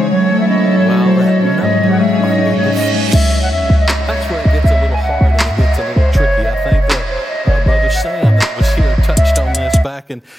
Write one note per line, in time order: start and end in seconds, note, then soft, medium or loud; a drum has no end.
0.00 0.11 C#3 medium
0.00 0.12 G#3 medium
0.00 0.11 C#4 loud
0.00 0.11 D#4 medium
0.00 1.58 C#5 medium
0.11 3.10 F#3 medium
0.11 1.04 F#3 medium
0.11 1.61 E4 medium
0.11 1.61 A4 medium
0.11 0.38 C#5 medium
0.30 1.24 A3 medium
0.40 0.47 E5 medium
0.49 1.42 C#4 medium
0.49 0.76 D#5 medium
0.67 1.62 E4 medium
0.78 1.04 C#5 medium
0.87 1.62 F#4 medium
1.05 1.62 F#3 medium
1.05 1.20 C5 medium
1.24 1.39 D#5 medium
1.43 1.62 C#4 medium
1.43 1.58 C#5 medium
1.62 2.55 G#2 medium
1.62 3.12 D#4 medium
1.62 3.12 G#4 medium
1.62 3.12 C#5 medium
1.62 1.89 D#5 loud
1.82 2.76 F#3 medium
1.91 1.98 F#5 medium
2.00 2.93 G#3 medium
2.00 2.27 E5 medium
2.19 3.13 C#4 medium
2.29 2.55 D#5 medium
2.38 3.13 D#4 medium
2.38 reverse cymbal medium
2.56 3.13 G#2 medium
2.56 2.71 C#5 medium
2.76 2.90 D#5 medium
2.94 3.13 G#3 medium
3.13 3.52 C#2 loud
3.13 3.40 E5 loud
3.13 crash medium
3.42 3.49 F#5 medium
3.51 3.62 E2 loud
3.51 3.78 E5 medium
3.61 3.69 C#2 loud
3.70 4.42 C#2 loud
3.79 4.06 D#5 medium
3.89 clap loud
4.07 4.22 C#5 medium
4.26 4.41 E5 medium
4.45 4.63 C#2 loud
4.45 4.59 D#5 medium
4.64 5.18 C#2 loud
4.64 4.91 E5 loud
4.93 5.00 G#5 medium
5.02 5.29 F#5 medium
5.21 5.51 C#2 loud
5.31 5.57 E5 medium
5.40 clap loud
5.50 5.58 G#2 loud
5.58 5.77 C#2 loud
5.58 5.73 D#5 medium
5.77 5.92 C#5 medium
5.96 6.14 C#2 loud
5.96 6.11 C5 medium
6.15 6.69 F#1 loud
6.15 6.42 C#5 loud
6.44 6.51 E5 medium
6.52 6.80 D#5 medium
6.72 6.92 F#1 loud
6.82 7.08 C#5 medium
6.90 7.18 E1 medium
6.90 clap loud
7.09 7.24 C5 medium
7.28 7.43 D#5 medium
7.47 7.65 F#1 loud
7.47 7.61 C#5 medium
7.66 8.02 G#1 loud
7.66 7.93 D#5 loud
7.95 8.02 F#5 medium
8.04 8.31 E5 medium
8.23 8.41 G#2 loud
8.32 8.59 D#5 medium
8.41 clap loud
8.60 8.78 G#1 loud
8.60 8.75 C#5 medium
8.79 8.97 G#1 loud
8.79 8.94 D#5 medium
8.98 9.16 G#1 loud
9.17 9.56 C#2 loud
9.17 9.44 E5 loud
9.17 closed hi-hat medium
9.36 closed hi-hat medium
9.46 9.52 F#5 medium
9.55 9.66 E2 loud
9.55 9.82 E5 medium
9.55 closed hi-hat medium
9.65 9.73 C#2 loud
9.74 9.86 C#2 loud
9.74 closed hi-hat medium